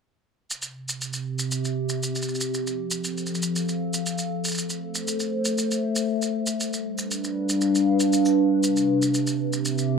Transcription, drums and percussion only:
0.51 shaker
0.62 shaker
0.89 shaker
1.01 shaker
1.13 shaker
1.39 shaker
1.52 shaker
1.65 shaker
1.89 shaker
2.03 shaker
2.15 shaker
2.22 shaker
2.28 shaker
2.35 shaker
2.41 shaker
2.54 shaker
2.67 shaker
2.91 shaker
3.04 shaker
3.17 shaker
3.26 shaker
3.35 shaker
3.43 shaker
3.56 shaker
3.69 shaker
3.94 shaker
4.06 shaker
4.18 shaker
4.45 shaker
4.48 shaker
4.51 shaker
4.54 shaker
4.58 shaker
4.70 shaker
4.95 shaker
5.08 shaker
5.20 shaker
5.45 shaker
5.58 shaker
5.71 shaker
5.96 shaker
6.22 shaker
6.47 shaker
6.60 shaker
6.73 shaker
6.98 shaker
7.11 shaker
7.24 shaker
7.49 shaker
7.61 shaker
7.75 shaker
8.00 shaker
8.13 shaker
8.25 shaker
8.63 shaker
8.77 shaker
9.02 shaker
9.14 shaker
9.27 shaker
9.53 shaker
9.65 shaker
9.78 shaker

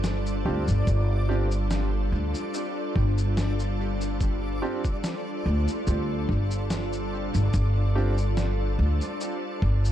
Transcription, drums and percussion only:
0.04 snare, cabasa
0.26 cabasa
0.68 cabasa
0.87 kick, cabasa
1.51 cabasa
1.71 snare, cabasa
2.35 cabasa
2.54 cabasa
2.96 kick
3.18 cabasa
3.37 snare, cabasa
3.59 cabasa
4.01 cabasa
4.21 kick, cabasa
4.84 kick, cabasa
5.04 snare, cabasa
5.68 cabasa
5.87 cabasa
6.29 kick
6.51 cabasa
6.70 snare, cabasa
6.93 cabasa
7.34 cabasa
7.53 kick, cabasa
8.18 cabasa
8.37 snare, cabasa
9.01 cabasa
9.21 cabasa
9.62 kick
9.85 cabasa

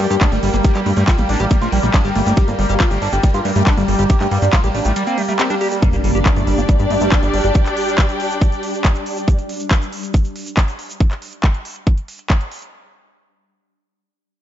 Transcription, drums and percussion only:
0.11 closed hi-hat, shaker
0.21 kick, clap, closed hi-hat, ride, shaker
0.32 closed hi-hat, shaker
0.43 open hi-hat
0.54 closed hi-hat, shaker
0.64 kick, closed hi-hat, ride, shaker
0.74 clap, closed hi-hat, shaker
0.86 open hi-hat
0.97 closed hi-hat, shaker
1.08 kick, clap, closed hi-hat, ride, shaker
1.18 closed hi-hat, shaker
1.29 open hi-hat
1.39 closed hi-hat, shaker
1.51 kick, closed hi-hat, ride, shaker
1.62 closed hi-hat, shaker
1.72 open hi-hat
1.83 closed hi-hat, shaker
1.94 kick, clap, closed hi-hat, ride, shaker
2.04 closed hi-hat, shaker
2.16 open hi-hat
2.26 closed hi-hat, shaker
2.36 kick, closed hi-hat, ride, shaker
2.48 closed hi-hat, shaker
2.59 open hi-hat
2.69 closed hi-hat, shaker
2.80 kick, clap, closed hi-hat, ride, shaker
2.91 closed hi-hat, shaker
3.02 open hi-hat
3.13 closed hi-hat, shaker
3.23 kick, closed hi-hat, ride, shaker
3.34 closed hi-hat, shaker
3.45 open hi-hat
3.56 closed hi-hat, shaker
3.66 kick, clap, closed hi-hat, ride, shaker
3.77 closed hi-hat, shaker
3.88 open hi-hat
3.99 closed hi-hat, shaker
4.10 kick, closed hi-hat, ride, shaker
4.20 clap, closed hi-hat, shaker
4.31 open hi-hat
4.42 closed hi-hat, shaker
4.53 kick, clap, closed hi-hat, ride, shaker
4.64 closed hi-hat, shaker
4.75 open hi-hat
4.84 closed hi-hat, shaker
4.96 closed hi-hat, ride, shaker
5.07 closed hi-hat, shaker
5.18 open hi-hat
5.29 closed hi-hat, shaker
5.39 clap, closed hi-hat, ride, shaker
5.50 closed hi-hat, shaker
5.61 open hi-hat
5.71 closed hi-hat, shaker
5.82 kick, closed hi-hat, shaker
5.93 closed hi-hat, shaker
6.04 open hi-hat
6.15 closed hi-hat, shaker
6.26 kick, clap, closed hi-hat, shaker
6.36 closed hi-hat, shaker
6.47 open hi-hat
6.58 closed hi-hat, shaker
6.69 kick, closed hi-hat, shaker
6.79 closed hi-hat, shaker
6.90 open hi-hat
7.00 closed hi-hat, shaker
7.12 kick, clap, closed hi-hat, shaker
7.23 closed hi-hat, shaker
7.34 open hi-hat
7.44 closed hi-hat, shaker
7.55 kick, closed hi-hat, shaker
7.66 clap, closed hi-hat, shaker
7.77 open hi-hat
7.88 closed hi-hat, shaker
7.98 kick, clap, closed hi-hat, shaker
8.09 closed hi-hat, shaker
8.20 open hi-hat
8.31 closed hi-hat, shaker
8.41 kick, closed hi-hat, shaker
8.52 closed hi-hat, shaker
8.63 open hi-hat
8.74 closed hi-hat, shaker
8.85 kick, clap, closed hi-hat, shaker
8.95 closed hi-hat, shaker
9.06 open hi-hat
9.17 closed hi-hat, shaker
9.28 kick, closed hi-hat, shaker
9.38 closed hi-hat, shaker
9.49 open hi-hat
9.60 closed hi-hat, shaker
9.71 kick, clap, closed hi-hat, shaker
9.82 closed hi-hat, shaker
9.93 open hi-hat
10.03 closed hi-hat, shaker
10.14 kick, closed hi-hat, shaker
10.25 closed hi-hat, shaker
10.36 open hi-hat
10.46 closed hi-hat, shaker
10.57 kick, clap, closed hi-hat, shaker
10.68 closed hi-hat, shaker
10.79 open hi-hat
10.90 closed hi-hat, shaker
11.00 kick, closed hi-hat
11.11 clap, closed hi-hat
11.22 open hi-hat
11.33 closed hi-hat
11.44 kick, clap, closed hi-hat
11.54 closed hi-hat
11.65 open hi-hat
11.76 closed hi-hat
11.87 kick, closed hi-hat
11.98 closed hi-hat
12.08 open hi-hat
12.19 closed hi-hat
12.30 kick, clap, closed hi-hat
12.41 closed hi-hat
12.52 open hi-hat
12.62 closed hi-hat

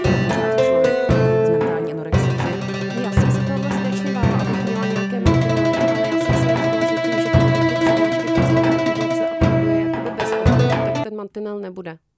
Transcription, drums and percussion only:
0.05 darbuka dum, frame drum
0.31 darbuka tek, frame drum
0.58 darbuka ka
0.70 darbuka ka
1.09 frame drum, darbuka dum
1.36 darbuka ka
1.49 darbuka ka
1.61 darbuka tek, frame drum
2.12 frame drum, darbuka dum
2.39 darbuka tek, frame drum
2.65 darbuka ka
3.17 darbuka dum, frame drum
3.44 darbuka ka
3.57 darbuka ka
3.70 darbuka tek, frame drum
3.97 darbuka ka
4.23 frame drum, darbuka dum
4.47 frame drum
4.75 darbuka ka
5.26 darbuka dum, frame drum
5.53 darbuka ka
5.65 darbuka ka
5.77 darbuka tek, frame drum
6.03 darbuka ka
6.29 darbuka dum, frame drum
6.55 darbuka tek, frame drum
6.83 darbuka ka
7.33 frame drum, darbuka dum
7.61 darbuka ka
7.74 darbuka ka
7.85 darbuka tek, frame drum
8.11 darbuka ka
8.37 frame drum, darbuka dum
8.64 darbuka tek, frame drum
8.90 darbuka ka
9.28 darbuka ka
9.41 darbuka dum, frame drum
9.94 darbuka tek, frame drum
10.06 darbuka ka
10.20 darbuka tek
10.32 darbuka ka
10.46 darbuka dum, frame drum
10.72 darbuka tek, frame drum
10.99 darbuka ka

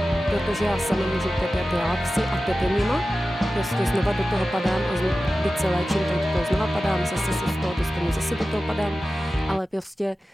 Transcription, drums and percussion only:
0.12 kick
0.27 kick, open hi-hat
0.59 open hi-hat
0.91 snare, open hi-hat
1.23 open hi-hat
1.38 kick
1.53 kick, open hi-hat
1.85 open hi-hat
2.16 snare, open hi-hat
2.47 open hi-hat
2.63 kick
2.78 kick, crash
3.09 open hi-hat
3.41 snare, open hi-hat
3.71 open hi-hat
3.87 kick
4.03 kick, open hi-hat
4.34 open hi-hat
4.65 snare, open hi-hat
4.96 open hi-hat
5.12 kick
5.27 kick, open hi-hat
5.59 open hi-hat
5.90 snare, open hi-hat
6.22 open hi-hat
6.37 kick
6.53 kick, open hi-hat
6.85 open hi-hat
7.17 snare
7.31 snare
7.47 snare
7.62 snare
7.77 kick, open hi-hat
8.09 kick
8.40 snare, open hi-hat
9.03 open hi-hat
9.34 kick

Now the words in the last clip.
protože já sama můžu trpět ty lapsy a trpím jima, prostě znova do toho padám a byť se léčím, tak do toho znova padám, zase se z toho dostanu, zase do toho padám, ale prostě